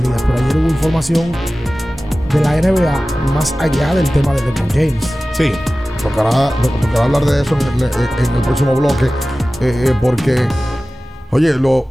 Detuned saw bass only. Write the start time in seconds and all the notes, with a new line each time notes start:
0.04 A#1
0.37 G#1
0.50 A#1
1.33 A#1
1.98 G#1
2.94 A#1
3.72 C#2
5.67 A#1
6.50 A#1
7.14 G#1
8.11 A#1
8.89 C#2
9.40 A#1
10.50 A#1